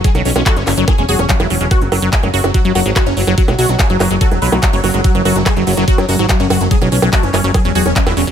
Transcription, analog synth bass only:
0.15 B1
0.25 B1
0.36 B1
0.56 F#1
0.67 F#1
0.77 F#1
0.98 E1
1.09 E1
1.19 E1
1.40 E1
1.50 E1
1.61 E1
1.81 F#1
1.92 F#1
2.02 F#1
2.23 F#1
2.34 F#1
2.44 F#1
2.65 F#2
2.75 F#1
2.86 G#1
3.06 F#1
3.17 F#1
3.27 F#1
3.48 B1
3.59 B1
3.69 B1
3.90 F#1
4.00 F#1
4.11 F#1
4.31 E1
4.42 B1
4.52 B1
4.73 F#1
4.84 F#1
4.94 F#1
5.15 F#1
5.25 F#1
5.36 F#1
5.57 F#1
5.67 F#1
5.77 F#1
5.98 F#2
6.09 F#1
6.19 G#1
6.40 F#1
6.50 F#1
6.61 F#1
6.82 B1
6.92 B1
7.02 B1
7.23 F#1
7.34 F#1
7.44 F#1
7.65 E1
7.75 E1
7.86 E1
8.06 E1
8.17 E1
8.27 E1

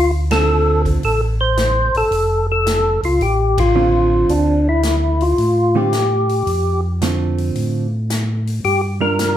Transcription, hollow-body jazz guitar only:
0.32 D3 A3 C4 F4
3.75 D3 A3 C4 F4
5.75 D3 A3 C4 F4
7.02 D3 A3 C4 F4
9.01 G3 D4 F4 A#4

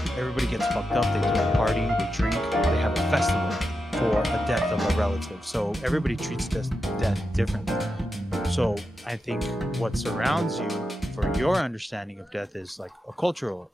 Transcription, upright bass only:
0.05 C#2
0.38 A#1
0.57 muted upright bass stroke
0.70 G#1
1.02 G1
1.34 F1
1.54 muted upright bass stroke
1.67 G#1
1.99 A#1
2.31 D2
2.63 D#2
2.96 F2
3.28 F#2
3.61 D#2
3.93 C2
4.24 D2
4.57 F2
4.89 D#2
5.55 F3
5.74 D#3
5.88 E3
6.06 D3
6.20 C3
6.39 A#2
6.52 C3
6.71 A#2
6.83 G#2
7.03 G2
7.16 F#2
7.34 G2
7.48 G#2
7.67 A#2
7.80 A2
7.99 A#2
8.13 G2
8.31 F#2
8.45 F2
8.63 A2
9.41 B2
9.61 C#3
9.74 B2
9.94 A#2
10.26 G#2
11.03 C3
11.22 C#3
11.35 C3
11.55 A#2

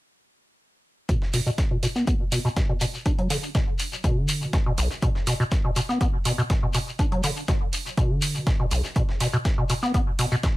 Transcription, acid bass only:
1.09 B2
1.34 B2
1.46 B2
1.71 B2
1.83 B2
1.96 B3
2.07 B3
2.32 B2
2.45 B2
2.57 B2
2.69 B2
2.81 B2
3.06 D4
3.19 F#3
3.30 D3
3.55 B2
4.04 B2
4.17 D3
4.42 C#3
4.53 B2
4.66 B2
4.78 B1
5.02 B2
5.27 B2
5.40 B2
5.65 B2
5.76 B2
5.89 B3
6.01 B3
6.25 B2
6.38 B2
6.50 B2
6.63 B2
6.75 B2
6.99 D4
7.12 F#3
7.24 D3
7.48 B2
7.98 B2
8.10 D3
8.35 C#3
8.47 B2
8.60 B2
8.71 B1
8.96 B2
9.20 B2
9.33 B2
9.58 B2
9.70 B2
9.83 B3
9.94 B3
10.19 B2
10.32 B2
10.44 B2

